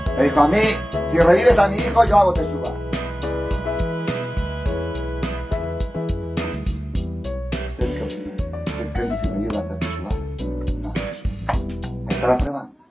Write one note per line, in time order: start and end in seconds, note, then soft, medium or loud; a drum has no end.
0.00 2.03 G#3 medium
0.00 2.03 E4 medium
0.00 2.03 C#5 medium
0.06 0.30 E2 loud
0.06 0.89 E3 medium
0.06 0.61 E4 medium
0.06 0.61 G#4 medium
0.06 0.61 B4 medium
0.06 0.61 E5 medium
0.06 kick loud
0.06 closed hi-hat medium
0.06 muted conga soft
0.21 snare soft
0.35 0.83 B1 medium
0.35 closed hi-hat medium
0.63 0.75 G#4 medium
0.63 0.76 B4 medium
0.63 0.76 E5 medium
0.63 finger snap medium
0.63 snare loud
0.63 closed hi-hat medium
0.63 high conga medium
0.92 1.21 D2 medium
0.92 1.20 E4 medium
0.92 1.20 G#4 medium
0.92 1.20 B4 medium
0.92 1.20 E5 loud
0.92 closed hi-hat medium
0.92 low conga medium
1.20 1.45 E2 medium
1.20 kick medium
1.20 closed hi-hat medium
1.20 muted conga soft
1.36 1.99 E4 medium
1.36 1.99 G#4 medium
1.36 1.99 B4 medium
1.36 1.99 E5 medium
1.49 1.74 D2 medium
1.49 kick medium
1.49 closed hi-hat medium
1.78 2.03 C#2 medium
1.78 1.90 G#4 medium
1.78 1.90 B4 loud
1.78 1.91 E5 medium
1.78 finger snap medium
1.78 snare loud
1.78 closed hi-hat medium
1.78 high conga medium
1.93 snare soft
2.07 2.32 D2 medium
2.07 kick medium
2.07 closed hi-hat medium
2.07 high conga medium
2.35 2.60 E2 loud
2.35 3.18 E3 medium
2.35 6.62 G#3 medium
2.35 6.62 E4 medium
2.35 2.90 E4 medium
2.35 2.90 G#4 medium
2.35 6.62 B4 loud
2.35 2.90 B4 medium
2.35 2.90 E5 medium
2.35 kick loud
2.35 closed hi-hat medium
2.35 muted conga soft
2.65 3.22 B1 medium
2.65 closed hi-hat medium
2.93 3.05 G#4 medium
2.93 3.05 B4 medium
2.93 3.05 E5 loud
2.93 finger snap medium
2.93 snare loud
2.93 closed hi-hat medium
2.93 high conga medium
3.22 3.46 C#2 medium
3.22 3.50 E4 medium
3.22 3.50 G#4 medium
3.22 3.50 B4 medium
3.22 3.50 D5 loud
3.22 closed hi-hat medium
3.51 3.75 B1 medium
3.51 kick medium
3.51 closed hi-hat medium
3.51 muted conga medium
3.65 4.28 E4 medium
3.65 4.28 G#4 medium
3.65 4.28 B4 medium
3.65 4.29 E5 loud
3.79 4.04 E3 medium
3.79 kick medium
3.79 closed hi-hat medium
4.07 4.33 B2 medium
4.07 4.20 G#4 medium
4.07 4.20 B4 medium
4.07 4.20 E5 medium
4.07 finger snap loud
4.07 snare loud
4.07 closed hi-hat medium
4.07 high conga medium
4.22 snare soft
4.37 4.61 D2 medium
4.37 kick medium
4.37 closed hi-hat medium
4.37 high conga medium
4.65 4.90 E2 loud
4.65 5.48 E3 medium
4.65 5.20 E4 medium
4.65 5.20 G#4 medium
4.65 5.20 B4 medium
4.65 5.20 C#5 loud
4.65 kick loud
4.65 closed hi-hat medium
4.65 muted conga soft
4.94 5.42 B1 loud
4.94 closed hi-hat medium
5.23 5.35 G#4 medium
5.23 5.35 B4 medium
5.23 5.35 E5 loud
5.23 finger snap medium
5.23 snare loud
5.23 closed hi-hat loud
5.23 high conga medium
5.51 5.76 E2 loud
5.51 5.78 E4 medium
5.51 5.78 G#4 medium
5.51 5.79 B4 medium
5.51 5.79 E5 loud
5.51 kick loud
5.51 snare soft
5.51 closed hi-hat medium
5.51 low conga medium
5.80 kick medium
5.80 closed hi-hat medium
5.80 muted conga soft
5.94 6.07 E3 medium
5.94 6.58 E4 medium
5.94 6.58 G#4 medium
5.94 6.58 B4 medium
5.94 6.58 E5 medium
6.09 6.24 F#2 medium
6.09 kick loud
6.09 closed hi-hat medium
6.09 muted conga soft
6.24 6.48 E2 medium
6.37 6.49 G#4 medium
6.37 6.50 B4 medium
6.37 6.50 E5 loud
6.37 finger snap loud
6.37 snare loud
6.37 closed hi-hat medium
6.37 high conga medium
6.52 6.65 D2 medium
6.52 snare soft
6.52 high conga medium
6.66 6.91 D2 medium
6.66 kick medium
6.66 closed hi-hat medium
6.66 high conga medium
6.93 7.19 E2 loud
6.93 7.32 G3 medium
6.93 7.33 B3 medium
6.93 7.33 E4 medium
6.93 kick loud
6.93 closed hi-hat medium
6.93 muted conga soft
7.24 7.72 B1 medium
7.24 7.77 C#5 loud
7.24 closed hi-hat medium
7.52 7.64 G4 medium
7.52 7.64 B4 medium
7.52 7.65 E5 medium
7.52 finger snap medium
7.52 snare medium
7.52 closed hi-hat medium
7.52 high conga medium
7.80 8.05 D2 loud
7.80 9.20 F#3 medium
7.80 9.20 A3 medium
7.80 9.21 D4 medium
7.80 8.41 B4 medium
7.80 kick loud
7.80 snare soft
7.80 crash medium
8.10 closed hi-hat medium
8.10 muted conga soft
8.25 muted fingered electric bass stroke soft
8.38 8.63 E2 medium
8.38 8.44 C#5 medium
8.38 kick medium
8.38 closed hi-hat medium
8.53 8.93 D5 medium
8.66 8.91 D2 medium
8.66 8.79 F#4 medium
8.66 8.79 A4 medium
8.66 8.79 D5 medium
8.66 finger snap medium
8.66 snare loud
8.66 closed hi-hat medium
8.66 high conga medium
8.95 9.20 G#1 medium
8.95 9.10 F#5 loud
8.95 kick medium
8.95 open hi-hat soft
8.95 high conga medium
9.10 9.54 E5 loud
9.24 9.48 A1 loud
9.24 9.62 E3 medium
9.24 9.62 A3 medium
9.24 9.63 C#4 medium
9.24 kick loud
9.24 closed hi-hat medium
9.24 muted conga soft
9.52 10.01 E2 medium
9.52 10.11 C#5 medium
9.52 closed hi-hat medium
9.81 9.93 E4 medium
9.81 9.94 A4 medium
9.81 9.94 C#5 medium
9.81 finger snap medium
9.81 snare medium
9.81 closed hi-hat medium
9.81 high conga medium
10.10 10.35 C#2 medium
10.10 10.40 A4 medium
10.10 kick loud
10.10 closed hi-hat medium
10.10 low conga medium
10.39 10.69 B1 medium
10.39 10.77 F#3 medium
10.39 10.77 B3 medium
10.39 10.78 D4 medium
10.39 10.66 B4 medium
10.39 closed hi-hat medium
10.39 muted conga soft
10.67 11.04 A1 medium
10.67 kick medium
10.67 closed hi-hat medium
10.67 muted conga soft
10.95 11.07 F#4 medium
10.95 11.08 B4 medium
10.95 11.08 D5 medium
10.95 finger snap medium
10.95 snare loud
10.95 closed hi-hat medium
10.95 high conga medium
11.11 snare soft
11.25 11.37 G#1 medium
11.25 kick loud
11.25 open hi-hat soft
11.25 high conga medium
11.40 11.55 A1 medium
11.53 11.83 E1 loud
11.53 12.35 G3 medium
11.53 12.35 B3 medium
11.53 12.36 E4 medium
11.53 kick loud
11.53 closed hi-hat medium
11.53 muted conga soft
11.68 snare soft
11.83 12.31 B1 medium
11.83 closed hi-hat medium
12.10 12.22 G4 medium
12.10 12.23 B4 medium
12.10 12.23 E5 medium
12.10 finger snap medium
12.10 snare medium
12.10 closed hi-hat medium
12.10 high conga medium
12.40 12.47 D2 medium
12.40 kick loud
12.40 snare soft
12.40 closed hi-hat medium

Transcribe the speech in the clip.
Le dijo, a mí, si revives a mi hijo, yo hago teshuva. ¿Ustedes qué opinan? ¿Ustedes creen que si revive a hacer teshuva? No hace teshuva. Ahí está la prueba.